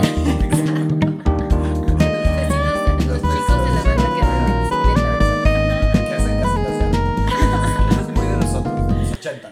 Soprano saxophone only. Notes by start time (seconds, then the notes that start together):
2.00 D#5
2.50 D5
3.24 B4
3.85 C#5
3.97 B4
4.22 A#4
4.71 B4
4.96 D5
5.20 D5
5.45 D#5
5.95 D#5
6.44 B4
6.57 G#4
6.93 A#4
7.31 B4